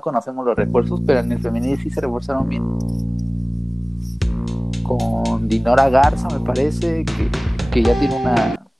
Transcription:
0.58 2.36 A#1 medium
2.40 4.18 A#1 medium
4.22 6.00 A#1 medium
4.22 kick medium
4.22 closed hi-hat medium
4.48 closed hi-hat soft
4.73 closed hi-hat medium
5.00 closed hi-hat soft
5.25 closed hi-hat medium
5.51 closed hi-hat soft
5.78 closed hi-hat soft
6.04 7.81 A#1 medium
6.04 kick medium
6.04 closed hi-hat medium
6.30 closed hi-hat soft
6.56 closed hi-hat medium
6.82 closed hi-hat soft
7.08 snare soft
7.08 closed hi-hat medium
7.20 kick soft
7.34 snare medium
7.34 closed hi-hat soft
7.46 kick soft
7.59 closed hi-hat soft
7.59 floor tom medium
7.72 floor tom medium
7.85 8.10 A#1 medium
7.85 8.38 G4 medium
7.85 kick medium
7.85 closed hi-hat medium
7.85 crash medium
8.11 closed hi-hat soft
8.24 8.48 A#1 medium
8.36 8.56 A3 medium
8.36 8.56 C4 soft
8.36 8.56 D4 medium
8.36 8.53 F4 medium
8.36 snare loud
8.36 closed hi-hat medium

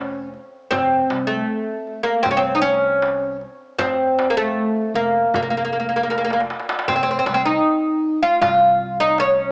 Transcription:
0.00 0.35 F1 medium
0.00 0.27 C#4 medium
0.34 darbuka ka soft
0.71 1.01 F1 medium
0.71 1.27 C4 medium
0.71 darbuka dum medium
1.10 1.39 C2 medium
1.10 darbuka tek medium
1.27 2.03 A3 medium
1.87 darbuka ka soft
2.03 2.25 A#3 medium
2.23 3.43 C2 medium
2.23 2.30 C4 medium
2.23 darbuka dum medium
2.31 2.39 C#4 medium
2.37 2.64 C4 medium
2.55 2.61 D#4 medium
2.61 3.36 C#4 medium
2.61 darbuka ka soft
2.84 darbuka ka soft
3.02 darbuka tek medium
3.41 darbuka ka soft
3.79 4.68 F2 medium
3.79 4.30 C4 medium
3.79 darbuka dum medium
4.19 darbuka tek medium
4.30 4.37 A#3 medium
4.37 4.91 A3 medium
4.37 darbuka ka soft
4.76 darbuka ka soft
4.94 5.24 F1 medium
4.94 5.34 A#3 medium
5.16 darbuka ka soft
5.34 6.51 F1 medium
5.34 5.41 A#3 medium
5.34 darbuka dum medium
5.42 5.49 A#3 soft
5.50 5.56 A#3 soft
5.57 5.63 A#3 soft
5.65 5.71 A#3 soft
5.72 5.78 A#3 soft
5.72 darbuka ka soft
5.80 5.86 A#3 soft
5.89 5.95 A#3 soft
5.89 darbuka ka soft
5.96 6.02 A#3 soft
6.03 6.09 A#3 soft
6.10 6.16 A#3 soft
6.10 darbuka tek soft
6.18 6.23 A#3 soft
6.18 darbuka ka soft
6.25 6.31 A#3 medium
6.30 6.39 A#3 soft
6.30 darbuka tek medium
6.40 darbuka ka medium
6.50 darbuka tek medium
6.60 darbuka ka medium
6.69 darbuka tek medium
6.79 darbuka ka medium
6.88 7.18 F1 medium
6.88 6.95 C4 medium
6.88 darbuka dum medium
6.96 7.02 C4 medium
7.03 7.10 C4 medium
7.11 7.18 C4 medium
7.19 7.25 C4 medium
7.26 7.56 C2 medium
7.26 7.33 C4 soft
7.26 darbuka tek medium
7.34 7.41 C4 medium
7.46 8.22 D#4 medium
8.04 darbuka ka soft
8.23 8.40 F4 medium
8.41 9.51 C2 medium
8.41 9.00 F4 medium
8.41 darbuka dum medium
8.80 darbuka ka soft
9.00 9.18 D#4 medium
9.00 darbuka ka soft
9.18 9.51 C#4 medium
9.18 darbuka tek medium

